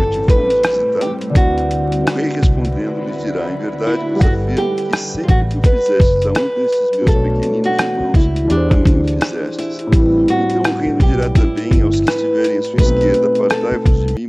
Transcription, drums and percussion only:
0.14 closed hi-hat soft
0.28 kick medium
0.28 closed hi-hat medium
0.50 closed hi-hat soft
0.63 cross-stick loud
0.63 closed hi-hat medium
1.01 closed hi-hat medium
1.21 closed hi-hat soft
1.35 kick loud
1.35 closed hi-hat medium
1.58 closed hi-hat soft
1.71 closed hi-hat medium
1.92 closed hi-hat soft
2.07 cross-stick loud
2.07 closed hi-hat medium
2.43 kick medium
2.43 closed hi-hat medium
2.65 closed hi-hat soft
4.21 kick loud
4.21 closed hi-hat medium
4.57 closed hi-hat medium
4.78 closed hi-hat soft
4.93 cross-stick loud
4.93 closed hi-hat medium
5.28 kick medium
5.28 closed hi-hat soft
5.51 closed hi-hat soft
5.64 kick medium
5.64 closed hi-hat medium
5.86 closed hi-hat soft
6.00 kick medium
6.00 closed hi-hat medium
6.22 closed hi-hat soft
6.35 cross-stick loud
6.35 closed hi-hat medium
6.73 closed hi-hat medium
6.93 closed hi-hat soft
7.07 kick loud
7.07 closed hi-hat medium
7.43 closed hi-hat medium
7.64 closed hi-hat soft
7.79 cross-stick loud
7.79 closed hi-hat medium
8.14 kick medium
8.14 closed hi-hat soft
8.36 closed hi-hat soft
8.50 closed hi-hat medium
8.71 kick medium
8.71 closed hi-hat soft
8.85 kick medium
8.85 closed hi-hat medium
9.07 closed hi-hat soft
9.21 cross-stick loud
9.21 closed hi-hat medium
9.59 closed hi-hat medium
9.79 closed hi-hat soft
9.92 kick loud
9.92 closed hi-hat medium
10.28 closed hi-hat medium
10.50 closed hi-hat soft
10.64 cross-stick loud
10.64 closed hi-hat medium
11.00 kick medium
11.00 closed hi-hat soft
11.22 closed hi-hat soft
11.35 kick medium
11.35 closed hi-hat medium
11.57 closed hi-hat soft
11.71 kick medium
11.71 closed hi-hat medium
11.94 closed hi-hat soft
12.07 cross-stick loud
12.07 closed hi-hat medium
12.44 closed hi-hat medium
12.65 closed hi-hat soft
12.78 kick loud
12.78 closed hi-hat medium
13.01 closed hi-hat soft
13.14 closed hi-hat medium
13.35 closed hi-hat soft
13.50 cross-stick loud
13.50 closed hi-hat medium
13.86 kick medium
13.86 closed hi-hat soft
14.08 closed hi-hat soft

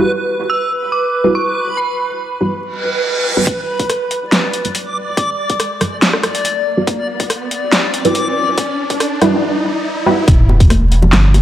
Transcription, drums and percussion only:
3.47 kick loud
3.47 closed hi-hat medium
3.79 kick medium
3.79 closed hi-hat medium
3.89 cross-stick medium
3.89 closed hi-hat medium
4.11 closed hi-hat medium
4.32 snare loud
4.32 closed hi-hat medium
4.54 closed hi-hat medium
4.65 closed hi-hat medium
4.75 closed hi-hat medium
5.17 kick loud
5.17 closed hi-hat medium
5.50 kick medium
5.50 closed hi-hat soft
5.60 cross-stick medium
5.60 closed hi-hat medium
5.81 cross-stick medium
5.81 closed hi-hat soft
6.02 snare loud
6.02 closed hi-hat medium
6.13 cross-stick medium
6.23 cross-stick medium
6.23 closed hi-hat medium
6.35 closed hi-hat medium
6.45 closed hi-hat medium
6.87 kick loud
6.87 closed hi-hat medium
7.20 kick medium
7.20 closed hi-hat soft
7.30 cross-stick medium
7.30 closed hi-hat medium
7.51 closed hi-hat soft
7.72 snare loud
7.72 closed hi-hat medium
7.94 closed hi-hat medium
8.05 closed hi-hat medium
8.15 closed hi-hat medium
8.58 kick loud
8.58 closed hi-hat medium
8.90 kick medium
8.90 closed hi-hat soft
9.00 cross-stick medium
9.00 closed hi-hat medium
9.21 cross-stick medium
9.21 closed hi-hat soft
10.28 kick loud
10.28 closed hi-hat medium
10.49 high bongo medium
10.60 kick medium
10.60 closed hi-hat medium
10.70 cross-stick medium
10.70 closed hi-hat medium
10.70 high conga medium
10.92 closed hi-hat medium
11.02 high bongo medium
11.02 low conga medium
11.13 snare loud
11.13 clap medium
11.13 closed hi-hat medium
11.34 closed hi-hat medium
11.34 high bongo medium
11.34 high conga medium

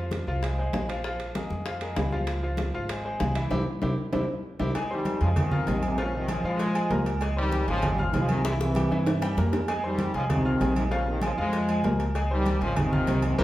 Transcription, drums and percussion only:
0.11 high bongo medium
0.11 high conga medium
0.11 high timbale medium
0.11 low timbale medium
0.27 high conga soft
0.43 high bongo medium
0.43 high conga soft
0.43 high timbale medium
0.58 high conga soft
0.73 high bongo medium
0.73 low bongo medium
0.73 high conga medium
0.73 high timbale medium
0.73 low timbale medium
0.89 high conga soft
0.89 high timbale medium
1.04 high bongo medium
1.04 high conga soft
1.20 high bongo soft
1.20 high conga soft
1.20 high timbale medium
1.35 high bongo medium
1.35 high conga medium
1.35 high timbale medium
1.35 low timbale medium
1.50 high bongo soft
1.50 high conga medium
1.66 high bongo medium
1.66 high conga soft
1.66 high timbale medium
1.81 high conga soft
1.81 high timbale medium
1.96 high bongo medium
1.96 low bongo medium
1.96 high conga medium
1.96 high timbale medium
1.96 low timbale medium
2.12 high bongo soft
2.12 high conga medium
2.27 high bongo medium
2.27 high timbale medium
2.42 high conga soft
2.57 high bongo medium
2.57 high conga medium
2.57 high timbale medium
2.57 low timbale medium
2.74 high conga soft
2.89 high bongo medium
2.89 high conga soft
2.89 high timbale loud
3.04 high conga soft
3.20 high bongo medium
3.20 low bongo medium
3.20 high conga medium
3.20 high timbale medium
3.20 low timbale medium
3.35 high conga soft
3.35 high timbale medium
3.51 low bongo loud
3.51 high conga loud
3.51 high timbale loud
3.82 low bongo loud
3.82 high conga loud
3.82 high timbale medium
4.13 low bongo loud
4.13 high conga loud
4.13 high timbale loud
4.59 low bongo loud
4.59 high conga medium
4.59 high timbale medium
4.75 cowbell loud
4.75 high conga soft
4.75 low agogo loud
4.90 high conga soft
5.05 cowbell medium
5.05 high conga loud
5.05 low timbale medium
5.05 low agogo medium
5.21 cowbell medium
5.21 high conga soft
5.36 cowbell loud
5.36 high conga soft
5.36 low conga medium
5.36 low agogo loud
5.51 high conga soft
5.51 low conga medium
5.67 cowbell medium
5.67 high conga medium
5.67 low timbale medium
5.67 low agogo medium
5.83 high conga medium
5.83 low agogo loud
5.98 cowbell loud
5.98 high conga soft
6.13 high conga soft
6.28 cowbell medium
6.28 high conga loud
6.28 low timbale medium
6.28 low agogo loud
6.44 high conga soft
6.59 cowbell loud
6.59 high conga soft
6.59 low agogo medium
6.75 high conga soft
6.75 low agogo loud
6.91 cowbell medium
6.91 high conga medium
6.91 low timbale medium
7.06 cowbell medium
7.06 high conga soft
7.06 low agogo medium
7.21 cowbell loud
7.21 high conga soft
7.21 low agogo loud
7.37 high conga soft
7.51 cowbell medium
7.51 high conga loud
7.51 low timbale medium
7.51 low agogo medium
7.68 cowbell medium
7.68 high conga soft
7.82 cowbell loud
7.82 high conga soft
7.82 low conga medium
7.82 low agogo loud
7.98 high conga soft
7.98 low conga medium
8.13 cowbell medium
8.13 high conga medium
8.13 low timbale medium
8.13 low agogo medium
8.28 high conga medium
8.28 low agogo loud
8.44 cowbell loud
8.44 high bongo loud
8.44 high conga soft
8.59 high bongo medium
8.59 high conga soft
8.75 cowbell medium
8.75 high conga loud
8.75 low timbale medium
8.75 low agogo loud
8.91 low bongo medium
8.91 high conga soft
9.06 cowbell loud
9.06 low bongo loud
9.06 high conga soft
9.06 high timbale medium
9.06 low agogo medium
9.22 low bongo medium
9.22 low agogo loud
9.37 cowbell medium
9.37 low bongo medium
9.37 high conga medium
9.37 low timbale medium
9.53 cowbell medium
9.53 low bongo loud
9.53 high conga soft
9.53 low timbale medium
9.53 low agogo medium
9.68 cowbell loud
9.68 high conga soft
9.68 low agogo loud
9.83 high conga soft
9.98 cowbell medium
9.98 high conga loud
9.98 low timbale medium
9.98 low agogo medium
10.14 cowbell medium
10.14 high conga soft
10.30 cowbell loud
10.30 high conga soft
10.30 low conga medium
10.30 low agogo loud
10.45 high conga soft
10.60 cowbell medium
10.60 high conga medium
10.60 low timbale medium
10.60 low agogo medium
10.76 high conga medium
10.76 low agogo loud
10.92 cowbell loud
10.92 high conga soft
11.07 high conga soft
11.21 cowbell medium
11.21 high conga loud
11.21 low timbale medium
11.21 low agogo loud
11.37 high conga soft
11.52 cowbell loud
11.52 high conga soft
11.52 low agogo medium
11.68 high conga soft
11.68 low agogo medium
11.84 cowbell medium
11.84 high conga medium
11.84 low timbale medium
11.99 cowbell medium
11.99 high conga soft
11.99 low agogo medium
12.15 cowbell loud
12.15 low agogo loud
12.30 high conga soft
12.46 cowbell medium
12.46 high conga loud
12.46 low timbale medium
12.46 low agogo medium
12.61 cowbell medium
12.61 high conga soft
12.76 cowbell loud
12.76 high conga soft
12.76 low conga loud
12.76 low agogo loud
12.93 high conga soft
12.93 low conga medium
13.07 cowbell medium
13.07 high conga medium
13.07 low timbale medium
13.07 low agogo medium
13.22 high conga medium
13.22 low agogo loud
13.39 cowbell loud
13.39 high conga loud
13.39 high timbale medium

